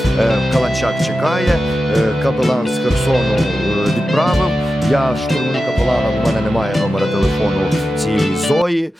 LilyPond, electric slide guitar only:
\new Staff \with { instrumentName = "Electric slide guitar" } { \time 3/4 \key d \mixolydian \tempo 4 = 125 b'8 c''8 e''4. b'8~ | b'2 a'8 b'8~ | b'8 c''8 c''4. d''8~ | d''2 c''8 e''8~ |
e''2 d''8 b'8~ | b'2 a'8 d''8 | }